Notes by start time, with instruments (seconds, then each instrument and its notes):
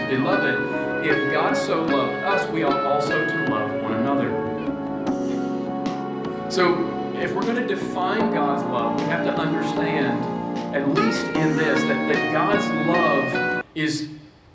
Already playing: fretless electric bass D#2, felt piano C#3 G#3 C#4 D#4, string section C#3 G#3 F#4, lead electric guitar D#5
0.32 felt piano C#4, lead electric guitar B4, floor tom
0.71 fretless electric bass C#2, felt piano D#4
0.91 floor tom
1.10 felt piano G#3, lead electric guitar C#5, cross-stick
1.49 fretless electric bass G#1, felt piano C#4, floor tom
1.68 floor tom
1.88 fretless electric bass C#2, string section C#3 A3, felt piano C#3, lead electric guitar C#5, kick, floor tom
2.29 felt piano A3, lead electric guitar B4
2.48 fretless electric bass C#2, floor tom
2.67 felt piano C#4, lead electric guitar A4, cross-stick
3.06 fretless electric bass B1, felt piano E4, kick, floor tom
3.11 lead electric guitar C#5
3.46 felt piano C#4, kick, floor tom
3.88 fretless electric bass C#2, felt piano E4
4.07 floor tom
4.27 fretless electric bass D#2, felt piano A3, high tom
4.47 mid tom
4.67 fretless electric bass G#1, felt piano C#4, mid tom
4.87 floor tom
5.06 fretless electric bass C#2, string section C#3 A3 F#4, felt piano F#3 B3 C#4, kick, floor tom, crash
5.66 fretless electric bass C#2, floor tom
5.86 snare
6.25 fretless electric bass A1, kick, floor tom
6.64 fretless electric bass C#2, floor tom
7.22 floor tom
7.42 snare
7.82 fretless electric bass B1, floor tom
8.02 floor tom
8.19 fretless electric bass A#1, string section D3 A#3 G#4, felt piano F3 G#3 D4, kick, floor tom
8.79 fretless electric bass A#1, floor tom
8.98 snare
9.37 fretless electric bass A#1, kick, floor tom
9.76 fretless electric bass A#1, felt piano F3 G#3 D4, kick, floor tom
10.36 floor tom
10.56 snare
10.95 fretless electric bass F2, lead electric guitar A#4, snare
11.16 snare
11.35 fretless electric bass D#2, felt piano D#3, kick, floor tom, crash
11.76 felt piano A#3, lead electric guitar C#5
11.94 floor tom
12.14 felt piano F#4, lead electric guitar D#5, snare
12.53 fretless electric bass A#1, felt piano A#2, lead electric guitar C#5, kick, floor tom
12.92 felt piano F#4, lead electric guitar D#5, floor tom
13.33 fretless electric bass A#1, felt piano F#3, lead electric guitar B4
13.51 floor tom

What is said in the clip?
Beloved, if God so loved us, we ought also to love one another. So, if we're going to define God's love, we have to understand, at least in this, that, that God's love is